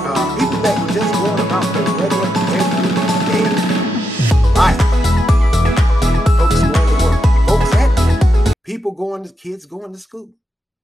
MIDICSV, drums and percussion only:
0, 0, Header, 1, 2, 480
1, 0, Start_track
1, 0, Tempo, 487805
1, 401, Time_signature, 4, 2, 24, 8
1, 8396, End_track
2, 0, Start_track
2, 0, Title_t, "Drums"
2, 160, Note_on_c, 9, 38, 91
2, 160, Note_on_c, 9, 46, 107
2, 166, Note_on_c, 9, 54, 85
2, 258, Note_off_c, 9, 38, 0
2, 258, Note_off_c, 9, 46, 0
2, 264, Note_off_c, 9, 54, 0
2, 288, Note_on_c, 9, 54, 33
2, 386, Note_off_c, 9, 54, 0
2, 401, Note_on_c, 9, 38, 86
2, 407, Note_on_c, 9, 54, 43
2, 499, Note_off_c, 9, 38, 0
2, 505, Note_off_c, 9, 54, 0
2, 522, Note_on_c, 9, 38, 86
2, 528, Note_on_c, 9, 54, 32
2, 620, Note_off_c, 9, 38, 0
2, 627, Note_off_c, 9, 54, 0
2, 641, Note_on_c, 9, 38, 91
2, 641, Note_on_c, 9, 46, 98
2, 648, Note_on_c, 9, 54, 81
2, 740, Note_off_c, 9, 38, 0
2, 740, Note_off_c, 9, 46, 0
2, 746, Note_off_c, 9, 54, 0
2, 763, Note_on_c, 9, 38, 83
2, 769, Note_on_c, 9, 54, 34
2, 861, Note_off_c, 9, 38, 0
2, 867, Note_off_c, 9, 54, 0
2, 881, Note_on_c, 9, 38, 94
2, 887, Note_on_c, 9, 54, 46
2, 980, Note_off_c, 9, 38, 0
2, 986, Note_off_c, 9, 54, 0
2, 1003, Note_on_c, 9, 38, 88
2, 1009, Note_on_c, 9, 54, 34
2, 1101, Note_off_c, 9, 38, 0
2, 1107, Note_off_c, 9, 54, 0
2, 1121, Note_on_c, 9, 38, 92
2, 1121, Note_on_c, 9, 46, 96
2, 1128, Note_on_c, 9, 54, 79
2, 1220, Note_off_c, 9, 38, 0
2, 1220, Note_off_c, 9, 46, 0
2, 1226, Note_off_c, 9, 54, 0
2, 1244, Note_on_c, 9, 38, 86
2, 1250, Note_on_c, 9, 54, 36
2, 1342, Note_off_c, 9, 38, 0
2, 1348, Note_off_c, 9, 54, 0
2, 1362, Note_on_c, 9, 38, 93
2, 1368, Note_on_c, 9, 54, 45
2, 1460, Note_off_c, 9, 38, 0
2, 1466, Note_off_c, 9, 54, 0
2, 1483, Note_on_c, 9, 38, 88
2, 1581, Note_off_c, 9, 38, 0
2, 1601, Note_on_c, 9, 38, 100
2, 1601, Note_on_c, 9, 46, 101
2, 1607, Note_on_c, 9, 54, 83
2, 1699, Note_off_c, 9, 38, 0
2, 1699, Note_off_c, 9, 46, 0
2, 1705, Note_off_c, 9, 54, 0
2, 1723, Note_on_c, 9, 38, 89
2, 1729, Note_on_c, 9, 54, 35
2, 1821, Note_off_c, 9, 38, 0
2, 1828, Note_off_c, 9, 54, 0
2, 1841, Note_on_c, 9, 38, 101
2, 1847, Note_on_c, 9, 54, 47
2, 1939, Note_off_c, 9, 38, 0
2, 1946, Note_off_c, 9, 54, 0
2, 1963, Note_on_c, 9, 38, 86
2, 2061, Note_off_c, 9, 38, 0
2, 2080, Note_on_c, 9, 38, 104
2, 2080, Note_on_c, 9, 46, 109
2, 2087, Note_on_c, 9, 54, 87
2, 2179, Note_off_c, 9, 38, 0
2, 2179, Note_off_c, 9, 46, 0
2, 2185, Note_off_c, 9, 54, 0
2, 2202, Note_on_c, 9, 38, 88
2, 2208, Note_on_c, 9, 54, 35
2, 2301, Note_off_c, 9, 38, 0
2, 2307, Note_off_c, 9, 54, 0
2, 2320, Note_on_c, 9, 38, 99
2, 2327, Note_on_c, 9, 54, 46
2, 2381, Note_off_c, 9, 38, 0
2, 2381, Note_on_c, 9, 38, 89
2, 2425, Note_off_c, 9, 54, 0
2, 2442, Note_off_c, 9, 38, 0
2, 2442, Note_on_c, 9, 38, 92
2, 2448, Note_on_c, 9, 54, 33
2, 2501, Note_off_c, 9, 38, 0
2, 2501, Note_on_c, 9, 38, 91
2, 2547, Note_off_c, 9, 54, 0
2, 2559, Note_off_c, 9, 38, 0
2, 2559, Note_on_c, 9, 38, 104
2, 2559, Note_on_c, 9, 46, 99
2, 2565, Note_on_c, 9, 54, 79
2, 2620, Note_off_c, 9, 38, 0
2, 2620, Note_on_c, 9, 38, 88
2, 2657, Note_off_c, 9, 46, 0
2, 2664, Note_off_c, 9, 54, 0
2, 2681, Note_off_c, 9, 38, 0
2, 2681, Note_on_c, 9, 38, 94
2, 2687, Note_on_c, 9, 54, 37
2, 2740, Note_off_c, 9, 38, 0
2, 2740, Note_on_c, 9, 38, 95
2, 2785, Note_off_c, 9, 54, 0
2, 2800, Note_off_c, 9, 38, 0
2, 2800, Note_on_c, 9, 38, 99
2, 2806, Note_on_c, 9, 54, 48
2, 2861, Note_off_c, 9, 38, 0
2, 2861, Note_on_c, 9, 38, 94
2, 2904, Note_off_c, 9, 54, 0
2, 2921, Note_off_c, 9, 38, 0
2, 2921, Note_on_c, 9, 38, 94
2, 2921, Note_on_c, 9, 46, 62
2, 2928, Note_on_c, 9, 54, 34
2, 2980, Note_off_c, 9, 38, 0
2, 2980, Note_on_c, 9, 38, 97
2, 3020, Note_off_c, 9, 46, 0
2, 3026, Note_off_c, 9, 54, 0
2, 3040, Note_off_c, 9, 38, 0
2, 3040, Note_on_c, 9, 38, 102
2, 3040, Note_on_c, 9, 46, 102
2, 3046, Note_on_c, 9, 54, 84
2, 3101, Note_off_c, 9, 38, 0
2, 3101, Note_on_c, 9, 38, 95
2, 3138, Note_off_c, 9, 46, 0
2, 3144, Note_off_c, 9, 54, 0
2, 3162, Note_off_c, 9, 38, 0
2, 3162, Note_on_c, 9, 38, 97
2, 3169, Note_on_c, 9, 54, 37
2, 3221, Note_off_c, 9, 38, 0
2, 3221, Note_on_c, 9, 38, 101
2, 3267, Note_off_c, 9, 54, 0
2, 3281, Note_off_c, 9, 38, 0
2, 3281, Note_on_c, 9, 38, 102
2, 3288, Note_on_c, 9, 54, 47
2, 3341, Note_off_c, 9, 38, 0
2, 3341, Note_on_c, 9, 38, 93
2, 3386, Note_off_c, 9, 54, 0
2, 3403, Note_off_c, 9, 38, 0
2, 3403, Note_on_c, 9, 38, 99
2, 3409, Note_on_c, 9, 54, 36
2, 3462, Note_off_c, 9, 38, 0
2, 3462, Note_on_c, 9, 38, 97
2, 3507, Note_off_c, 9, 54, 0
2, 3521, Note_off_c, 9, 38, 0
2, 3521, Note_on_c, 9, 38, 109
2, 3521, Note_on_c, 9, 46, 104
2, 3527, Note_on_c, 9, 54, 86
2, 3581, Note_off_c, 9, 38, 0
2, 3581, Note_on_c, 9, 38, 97
2, 3619, Note_off_c, 9, 46, 0
2, 3626, Note_off_c, 9, 54, 0
2, 3642, Note_off_c, 9, 38, 0
2, 3642, Note_on_c, 9, 38, 100
2, 3648, Note_on_c, 9, 54, 38
2, 3702, Note_off_c, 9, 38, 0
2, 3702, Note_on_c, 9, 38, 96
2, 3747, Note_off_c, 9, 54, 0
2, 3761, Note_on_c, 9, 48, 57
2, 3800, Note_off_c, 9, 38, 0
2, 3860, Note_off_c, 9, 48, 0
2, 3883, Note_on_c, 9, 48, 61
2, 3981, Note_off_c, 9, 48, 0
2, 4123, Note_on_c, 9, 45, 88
2, 4222, Note_off_c, 9, 45, 0
2, 4241, Note_on_c, 9, 36, 123
2, 4243, Note_on_c, 9, 51, 69
2, 4249, Note_on_c, 9, 54, 46
2, 4340, Note_off_c, 9, 36, 0
2, 4341, Note_off_c, 9, 51, 0
2, 4347, Note_off_c, 9, 54, 0
2, 4370, Note_on_c, 9, 54, 35
2, 4469, Note_off_c, 9, 54, 0
2, 4483, Note_on_c, 9, 46, 102
2, 4489, Note_on_c, 9, 54, 82
2, 4581, Note_off_c, 9, 46, 0
2, 4587, Note_off_c, 9, 54, 0
2, 4604, Note_on_c, 9, 39, 40
2, 4605, Note_on_c, 9, 63, 66
2, 4610, Note_on_c, 9, 54, 36
2, 4702, Note_off_c, 9, 39, 0
2, 4703, Note_off_c, 9, 63, 0
2, 4708, Note_off_c, 9, 54, 0
2, 4721, Note_on_c, 9, 36, 120
2, 4722, Note_on_c, 9, 39, 123
2, 4723, Note_on_c, 9, 51, 68
2, 4729, Note_on_c, 9, 54, 47
2, 4820, Note_off_c, 9, 36, 0
2, 4821, Note_off_c, 9, 39, 0
2, 4821, Note_off_c, 9, 51, 0
2, 4827, Note_off_c, 9, 54, 0
2, 4850, Note_on_c, 9, 54, 33
2, 4948, Note_off_c, 9, 54, 0
2, 4962, Note_on_c, 9, 46, 103
2, 4968, Note_on_c, 9, 54, 79
2, 5060, Note_off_c, 9, 46, 0
2, 5066, Note_off_c, 9, 54, 0
2, 5090, Note_on_c, 9, 54, 37
2, 5189, Note_off_c, 9, 54, 0
2, 5201, Note_on_c, 9, 36, 127
2, 5202, Note_on_c, 9, 51, 64
2, 5208, Note_on_c, 9, 54, 47
2, 5300, Note_off_c, 9, 36, 0
2, 5300, Note_off_c, 9, 51, 0
2, 5307, Note_off_c, 9, 54, 0
2, 5441, Note_on_c, 9, 56, 82
2, 5442, Note_on_c, 9, 46, 109
2, 5448, Note_on_c, 9, 54, 84
2, 5539, Note_off_c, 9, 56, 0
2, 5541, Note_off_c, 9, 46, 0
2, 5547, Note_off_c, 9, 54, 0
2, 5570, Note_on_c, 9, 54, 36
2, 5668, Note_off_c, 9, 54, 0
2, 5681, Note_on_c, 9, 36, 127
2, 5682, Note_on_c, 9, 39, 120
2, 5682, Note_on_c, 9, 51, 68
2, 5688, Note_on_c, 9, 54, 45
2, 5780, Note_off_c, 9, 36, 0
2, 5781, Note_off_c, 9, 39, 0
2, 5781, Note_off_c, 9, 51, 0
2, 5787, Note_off_c, 9, 54, 0
2, 5922, Note_on_c, 9, 46, 116
2, 5928, Note_on_c, 9, 54, 88
2, 6020, Note_off_c, 9, 46, 0
2, 6026, Note_off_c, 9, 54, 0
2, 6050, Note_on_c, 9, 54, 35
2, 6148, Note_off_c, 9, 54, 0
2, 6161, Note_on_c, 9, 36, 121
2, 6162, Note_on_c, 9, 51, 64
2, 6168, Note_on_c, 9, 54, 48
2, 6260, Note_off_c, 9, 36, 0
2, 6260, Note_off_c, 9, 51, 0
2, 6267, Note_off_c, 9, 54, 0
2, 6284, Note_on_c, 9, 39, 39
2, 6290, Note_on_c, 9, 54, 31
2, 6382, Note_off_c, 9, 39, 0
2, 6388, Note_off_c, 9, 54, 0
2, 6402, Note_on_c, 9, 46, 106
2, 6409, Note_on_c, 9, 54, 80
2, 6501, Note_off_c, 9, 46, 0
2, 6507, Note_off_c, 9, 54, 0
2, 6520, Note_on_c, 9, 63, 71
2, 6530, Note_on_c, 9, 54, 36
2, 6619, Note_off_c, 9, 63, 0
2, 6628, Note_off_c, 9, 54, 0
2, 6641, Note_on_c, 9, 36, 121
2, 6642, Note_on_c, 9, 39, 126
2, 6642, Note_on_c, 9, 51, 67
2, 6648, Note_on_c, 9, 54, 46
2, 6740, Note_off_c, 9, 36, 0
2, 6741, Note_off_c, 9, 39, 0
2, 6741, Note_off_c, 9, 51, 0
2, 6747, Note_off_c, 9, 54, 0
2, 6763, Note_on_c, 9, 46, 67
2, 6770, Note_on_c, 9, 54, 32
2, 6862, Note_off_c, 9, 46, 0
2, 6868, Note_off_c, 9, 54, 0
2, 6882, Note_on_c, 9, 46, 112
2, 6888, Note_on_c, 9, 54, 81
2, 6980, Note_off_c, 9, 46, 0
2, 6986, Note_off_c, 9, 54, 0
2, 7009, Note_on_c, 9, 54, 36
2, 7107, Note_off_c, 9, 54, 0
2, 7121, Note_on_c, 9, 36, 127
2, 7121, Note_on_c, 9, 51, 64
2, 7127, Note_on_c, 9, 54, 44
2, 7219, Note_off_c, 9, 51, 0
2, 7220, Note_off_c, 9, 36, 0
2, 7225, Note_off_c, 9, 54, 0
2, 7360, Note_on_c, 9, 37, 84
2, 7360, Note_on_c, 9, 46, 114
2, 7366, Note_on_c, 9, 54, 85
2, 7458, Note_off_c, 9, 37, 0
2, 7458, Note_off_c, 9, 46, 0
2, 7465, Note_off_c, 9, 54, 0
2, 7489, Note_on_c, 9, 54, 33
2, 7587, Note_off_c, 9, 54, 0
2, 7601, Note_on_c, 9, 36, 127
2, 7601, Note_on_c, 9, 39, 121
2, 7601, Note_on_c, 9, 51, 62
2, 7607, Note_on_c, 9, 54, 46
2, 7699, Note_off_c, 9, 39, 0
2, 7699, Note_off_c, 9, 51, 0
2, 7700, Note_off_c, 9, 36, 0
2, 7706, Note_off_c, 9, 54, 0
2, 7841, Note_on_c, 9, 46, 111
2, 7847, Note_on_c, 9, 54, 85
2, 7940, Note_off_c, 9, 46, 0
2, 7946, Note_off_c, 9, 54, 0
2, 7969, Note_on_c, 9, 54, 36
2, 8068, Note_off_c, 9, 54, 0
2, 8081, Note_on_c, 9, 36, 126
2, 8081, Note_on_c, 9, 51, 63
2, 8088, Note_on_c, 9, 54, 45
2, 8180, Note_off_c, 9, 36, 0
2, 8180, Note_off_c, 9, 51, 0
2, 8186, Note_off_c, 9, 54, 0
2, 8210, Note_on_c, 9, 54, 30
2, 8308, Note_off_c, 9, 54, 0
2, 8322, Note_on_c, 9, 46, 114
2, 8328, Note_on_c, 9, 54, 75
2, 8396, Note_off_c, 9, 46, 0
2, 8396, Note_off_c, 9, 54, 0
2, 8396, End_track
0, 0, End_of_file